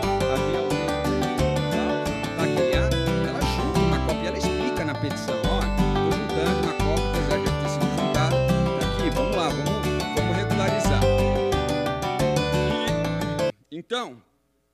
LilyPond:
<<
  \new Staff \with { instrumentName = "Steel-string acoustic guitar" } { \time 4/4 \key g \major \tempo 4 = 178 d''8 c''4. b'8 b'8 r8 d''8 | c''8 b'4. a'8 a'8 r8 c''8~ | c''8 b'4 r8 a'8 g'8 g'4 | a'2. r8 c''8 |
b'8 a'4. g'8 g'8 b'8 a'8 | g'8 b'4 d''8 d''4. e''8 | d''8 c''4. b'8 b'16. b'32 c''8 b'8 | a'8 d''4 fis''8 fis''4. e''8 |
d''8 c''4. b'8 b'8 r8 d''8 | c''8 b'4. a'8 a'8 r8 c''8 | }
  \new Staff \with { instrumentName = "Five-string banjo" } { \time 4/4 \key g \major g8 d'8 g8 b8 d'8 g'8 d'8 g'8 | a8 d'8 a8 d'8 d'8 d'8 d'8 d'8 | e'4 g8 e'8 g8 c'8 g8 e'8 | a4 a8 d'8 d'8 d'8 d'8 d'8 |
d8 d'8 b8 g'8 d'8 b8 g'8 d'8 | g8 b8 d'8 g8 d'8 g8 b8 d8 | e'8 c'8 g'8 g8 g'8 e'8 g8 e'8 | d'8 d'8 d'8 a8 d'8 d'8 a8 d'8 |
g8 b8 g8 b8 g'8 d'8 g'8 g8 | a8 d'8 a8 d'8 d'8 d'8 d'8 a8 | }
  \new Staff \with { instrumentName = "Resonator guitar played with a steel bar" } { \time 4/4 \key g \major g'8 g'4. d'8 d'8 r8 fis'8 | fis'8 d'4. d'8 c'8 r8 e'8~ | e'8 e'4 r8 c'8 b8 c'4 | d'2. r4 |
r1 | r1 | r1 | r2 a'4. g'8 |
g'8 g'4. d'8 d'8 r8 fis'8 | fis'8 d'4. d'8 c'8 r8 e'8 | }
  \new Staff \with { instrumentName = "Steel-string acoustic guitar" } { \time 4/4 \key g \major << { r4 <d g b g'>8 <b g'>8 r4 <d g b g'>8 <b g'>8 | r4 <d a d' fis'>4 r4 <d a d' fis'>8 <d' fis'>8 | r4 <e g c' e'>8 <c' e'>8 r4 <e g c' e'>8 <c' e'>8 | r4 <d a d' fis'>4 r2 |
r4 <d g b g'>4 r4 <d g b g'>8 <b g'>8 | r4 <d g b g'>8 <b g'>8 r4 <d g b g'>4 | r4 <e g c' e'>8 <c' e'>8 r2 | r4 <d a d' fis'>8 <d' fis'>8 r4 <d a d' fis'>4 |
r4 <d g b g'>8 <b g'>8 r2 | r4 <d a d' fis'>8 <d' fis'>8 r2 | } \\ { g,2 d2 | d2 a,2 | c2 g,2 | d2 b,4 a,4 |
g,2 d2 | g,2 d2 | c2 b,4 c4 | d2 a,2 |
g,2 b,4 c4 | d2 e4 d4 | } >> }
  \new Staff \with { instrumentName = "Upright bass" } { \clef bass \time 4/4 \key g \major g,,2 d,2 | d,2 a,,2 | c,2 b,,4 c,4 | d,2 a,,2 |
g,,2 d,2 | g,,2 d,2 | c,2 g,,2 | d,2 a,,2 |
g,,2 d,2 | d,2 a,,2 | }
>>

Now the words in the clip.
havia ausência da minuta nos autos, ao notar aquele ato, ela junta uma cópia, ela explica na petição, olha, estou juntando uma cópia, apesar de já ter sido juntada, está aqui, vamos lá, vamos, vamos regularizar. E, então,